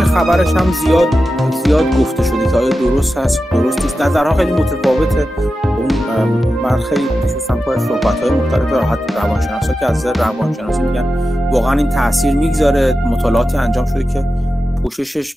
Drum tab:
HH |xxxxxxxxxxxxxxox|----------------|----------------|----------------|
SD |----o-------o---|----o-------o---|----o-------o---|----o-------o---|
BD |o---o---o---o---|o-o---o-o-------|o-o---o---o-----|o-o---o-o-------|

HH |----------------|----------------|----------------|
SD |----o-------o---|----------------|----------------|
BD |o-o---o-o-o-----|----------------|----------------|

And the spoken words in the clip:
خبرش هم زیاد زیاد گفته شده که آیا درست هست درست نیست. نظرها خیلی متفاوته. اون من خیلی نشستم پای صحبت های مختلف راحت روانشناسا که از روانشناسی میگن واقعا این تاثیر می‌گذاره. مطالعاتی انجام شده که پوششش